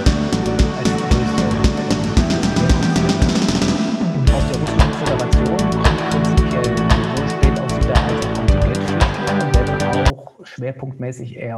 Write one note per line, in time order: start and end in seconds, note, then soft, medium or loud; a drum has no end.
0.06 0.26 D2 loud
0.06 2.15 D3 medium
0.06 2.15 F#3 medium
0.06 0.43 A3 medium
0.06 2.15 A3 medium
0.06 0.43 D4 medium
0.06 2.15 F#4 medium
0.06 0.43 F#4 medium
0.06 0.43 D5 loud
0.06 kick loud
0.06 snare medium
0.06 closed hi-hat medium
0.33 0.42 A1 medium
0.33 snare medium
0.33 closed hi-hat medium
0.46 0.55 A1 medium
0.46 0.66 A3 medium
0.46 0.66 D4 medium
0.46 0.66 F#4 medium
0.46 0.66 D5 medium
0.46 closed hi-hat medium
0.59 0.69 D2 medium
0.59 kick loud
0.59 snare medium
0.59 closed hi-hat medium
0.85 0.95 A1 medium
0.85 1.06 A3 medium
0.85 1.06 D4 medium
0.85 1.06 F#4 medium
0.85 1.06 D5 medium
0.85 snare medium
0.85 closed hi-hat medium
0.98 closed hi-hat medium
1.11 1.31 D2 medium
1.11 1.35 A3 medium
1.11 1.35 D4 medium
1.11 1.35 F#4 medium
1.11 1.35 D5 medium
1.11 kick loud
1.11 snare medium
1.11 closed hi-hat medium
1.38 1.48 A1 loud
1.38 1.74 A3 medium
1.38 1.74 D4 medium
1.38 1.74 F#4 medium
1.38 1.74 D5 loud
1.38 snare medium
1.38 closed hi-hat medium
1.51 1.61 A1 loud
1.51 closed hi-hat medium
1.64 1.74 D2 loud
1.64 kick loud
1.64 snare medium
1.64 closed hi-hat medium
1.77 2.14 A3 medium
1.77 2.14 D4 medium
1.77 2.14 F#4 medium
1.77 2.14 D5 loud
1.77 closed hi-hat soft
1.90 2.10 A1 medium
1.90 snare loud
1.90 closed hi-hat medium
2.04 closed hi-hat medium
2.17 2.36 E2 loud
2.17 3.73 E3 medium
2.17 3.73 G3 medium
2.17 2.53 B3 medium
2.17 3.73 B3 medium
2.17 2.53 E4 medium
2.17 2.53 G4 medium
2.17 3.73 G4 loud
2.17 2.53 E5 loud
2.17 kick loud
2.17 snare medium
2.17 closed hi-hat medium
2.30 snare medium
2.43 2.53 E1 medium
2.43 snare medium
2.43 closed hi-hat medium
2.56 2.66 E1 medium
2.56 2.77 B3 medium
2.56 2.77 E4 medium
2.56 2.77 G4 medium
2.56 2.77 E5 medium
2.56 snare medium
2.56 closed hi-hat soft
2.69 2.79 E2 medium
2.69 kick loud
2.69 snare loud
2.69 closed hi-hat medium
2.83 snare medium
2.83 closed hi-hat soft
2.96 3.05 E1 medium
2.96 3.16 B3 medium
2.96 3.16 E4 medium
2.96 3.16 G4 medium
2.96 3.16 E5 loud
2.96 snare loud
2.96 closed hi-hat medium
3.09 snare medium
3.09 closed hi-hat medium
3.22 3.32 E2 medium
3.22 3.45 B3 medium
3.22 3.45 E4 medium
3.22 3.45 G4 medium
3.22 3.45 E5 medium
3.22 kick loud
3.22 snare loud
3.22 closed hi-hat medium
3.29 snare medium
3.35 snare medium
3.42 snare medium
3.48 3.58 E1 medium
3.48 snare loud
3.48 closed hi-hat medium
3.55 snare medium
3.62 3.71 E1 medium
3.62 3.73 B3 loud
3.62 3.73 E4 loud
3.62 3.73 G4 medium
3.62 3.73 E5 loud
3.62 snare loud
3.62 closed hi-hat soft
3.68 snare medium
3.75 4.24 B3 medium
3.75 4.24 E4 medium
3.75 4.24 G4 medium
3.75 4.24 E5 loud
3.75 high tom medium
3.88 high tom medium
4.01 mid tom medium
4.14 mid tom medium
4.27 4.47 D2 loud
4.27 8.45 E3 medium
4.27 4.64 A3 medium
4.27 8.45 A3 medium
4.27 6.36 D4 medium
4.27 4.64 E4 medium
4.27 4.64 F#4 medium
4.27 8.45 F#4 loud
4.27 4.64 D5 loud
4.27 kick loud
4.27 closed hi-hat medium
4.27 crash loud
4.40 kick medium
4.40 closed hi-hat soft
4.54 4.63 A1 medium
4.54 closed hi-hat medium
4.67 4.77 A1 medium
4.67 4.87 A3 medium
4.67 4.87 E4 medium
4.67 4.87 F#4 medium
4.67 4.87 D5 medium
4.67 clap soft
4.67 closed hi-hat medium
4.79 4.89 D2 medium
4.79 kick loud
4.79 clap loud
4.79 closed hi-hat medium
4.93 closed hi-hat soft
5.06 5.16 A1 medium
5.06 5.27 A3 medium
5.06 5.27 E4 medium
5.06 5.27 F#4 medium
5.06 5.27 D5 medium
5.06 clap medium
5.06 closed hi-hat medium
5.19 closed hi-hat medium
5.33 5.52 D2 medium
5.33 5.56 A3 medium
5.33 5.56 E4 medium
5.33 5.56 F#4 medium
5.33 5.56 D5 medium
5.33 kick loud
5.33 closed hi-hat medium
5.46 closed hi-hat soft
5.59 5.69 A1 loud
5.59 5.95 A3 medium
5.59 5.95 E4 medium
5.59 5.95 F#4 medium
5.59 5.95 D5 loud
5.59 closed hi-hat medium
5.72 5.82 A1 medium
5.72 closed hi-hat medium
5.85 5.95 D2 loud
5.85 kick loud
5.85 clap loud
5.85 closed hi-hat medium
5.98 6.35 A3 medium
5.98 6.35 E4 medium
5.98 6.35 F#4 medium
5.98 6.35 D5 loud
5.98 closed hi-hat soft
6.12 6.31 A1 medium
6.12 closed hi-hat medium
6.25 closed hi-hat medium
6.37 6.57 D2 loud
6.37 6.74 A3 medium
6.37 6.74 E4 medium
6.37 6.74 F#4 medium
6.37 6.74 D5 loud
6.37 kick loud
6.37 closed hi-hat medium
6.51 closed hi-hat soft
6.64 6.74 A1 medium
6.64 closed hi-hat medium
6.77 6.87 A1 medium
6.77 6.98 A3 medium
6.77 6.98 E4 medium
6.77 6.98 F#4 medium
6.77 6.98 D5 medium
6.77 closed hi-hat medium
6.90 7.00 D2 medium
6.90 kick loud
6.90 clap loud
6.90 closed hi-hat medium
7.04 closed hi-hat soft
7.17 7.27 A1 medium
7.17 7.37 A3 medium
7.17 7.37 E4 medium
7.17 7.37 F#4 medium
7.17 7.37 D5 medium
7.17 closed hi-hat medium
7.30 closed hi-hat medium
7.43 7.53 D2 medium
7.43 7.66 A3 medium
7.43 7.66 E4 medium
7.43 7.66 F#4 medium
7.43 7.66 D5 medium
7.43 kick loud
7.43 clap soft
7.43 closed hi-hat medium
7.56 closed hi-hat soft
7.69 7.79 A1 loud
7.69 8.06 A3 medium
7.69 8.06 E4 medium
7.69 8.06 F#4 medium
7.69 8.06 D5 loud
7.69 closed hi-hat medium
7.81 7.92 A1 medium
7.81 kick medium
7.81 closed hi-hat medium
7.96 8.15 D2 loud
7.96 kick loud
7.96 clap loud
7.96 closed hi-hat medium
8.09 8.45 A3 loud
8.09 8.45 E4 medium
8.09 8.45 F#4 medium
8.09 8.45 D5 loud
8.09 closed hi-hat soft
8.22 8.41 A1 loud
8.22 closed hi-hat medium
8.35 closed hi-hat medium
8.48 8.68 G1 loud
8.48 10.10 D3 medium
8.48 10.10 G3 medium
8.48 8.85 B3 medium
8.48 10.10 B3 medium
8.48 8.85 D4 medium
8.48 8.85 G4 medium
8.48 10.10 G4 loud
8.48 8.85 D5 loud
8.48 kick loud
8.48 closed hi-hat medium
8.62 kick medium
8.62 closed hi-hat soft
8.75 8.84 G2 loud
8.75 closed hi-hat medium
8.88 8.98 G2 medium
8.88 9.08 B3 medium
8.88 9.08 D4 medium
8.88 9.08 G4 medium
8.88 9.08 D5 medium
8.88 clap soft
8.88 closed hi-hat soft
9.01 9.11 G1 medium
9.01 kick loud
9.01 clap loud
9.01 closed hi-hat medium
9.14 closed hi-hat soft
9.27 9.37 G2 medium
9.27 9.48 B3 medium
9.27 9.48 D4 medium
9.27 9.48 G4 medium
9.27 9.48 D5 loud
9.27 clap medium
9.27 closed hi-hat medium
9.41 closed hi-hat medium
9.54 9.73 G1 medium
9.54 9.77 B3 medium
9.54 9.77 D4 medium
9.54 9.77 G4 medium
9.54 9.77 D5 medium
9.54 kick loud
9.54 closed hi-hat medium
9.67 closed hi-hat soft
9.80 9.90 G2 loud
9.80 10.10 B3 medium
9.80 10.10 D4 medium
9.80 10.10 G4 medium
9.80 10.10 D5 loud
9.80 closed hi-hat medium
9.93 10.03 G2 loud
9.93 closed hi-hat soft
10.06 10.10 G1 loud
10.06 kick loud
10.06 clap loud
10.06 closed hi-hat medium